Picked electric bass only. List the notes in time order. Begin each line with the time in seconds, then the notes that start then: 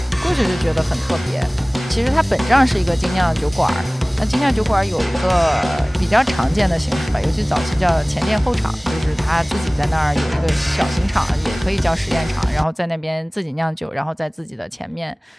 0.12 C2
0.29 C2
0.45 C2
0.61 A#2
0.78 C2
0.93 C2
1.09 F2
1.25 C3
1.42 C2
1.58 C2
1.74 C3
1.90 G2
2.07 G2
2.38 C2
2.55 C2
2.71 C2
2.87 C2
3.04 C2
3.20 A#2
3.36 C2
3.52 C2
3.69 F2
3.85 C3
4.01 C2
4.18 C2
4.34 C3
4.50 G2
4.66 G2
4.99 C2
5.14 C2
5.30 D2
5.47 D2
5.63 D2
5.79 D2
5.95 A2
6.27 D2
6.43 D2
6.59 D2
6.76 D2
6.91 D2
7.08 D2
7.24 D2
7.40 D2
7.57 D2
7.72 D2
7.89 D2
8.05 D2
8.22 D2
8.38 D2
8.54 A2
8.86 D2
9.02 D2
9.19 D2
9.36 D2
9.52 D2
9.67 D2
9.83 D2
10.00 D2
10.16 D2
10.33 D2
10.49 D2
10.66 D2
10.81 D2
10.97 F1
11.14 F1
11.29 F1
11.45 F1
11.62 F#1
11.78 G1
11.94 G1
12.10 G1
12.26 G1
12.43 G1
12.59 G1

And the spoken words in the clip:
过去就觉得很特别。其实它本质上是一个精酿酒馆，那精酿酒馆有一个比较常见的形式吧，尤其早期叫前店后厂，就是他自己在那儿有一个小型厂，也可以叫实验厂，然后在那边自己酿酒，然后在自己的前面，